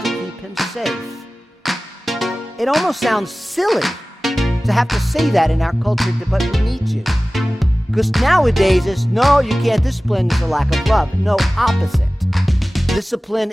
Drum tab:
CP |----x-------x---|----x------xx---|----x-------x---|----x-------x---|
SD |----o-------o---|----o-------o---|----o-------o---|----o-------o---|
BD |----------------|----------------|----------------|o---o---o---o---|

CP |----x-------x---|----x------x----|
SD |----o-------o---|----o-------oooo|
BD |o---o---o---o---|o---o---o---o---|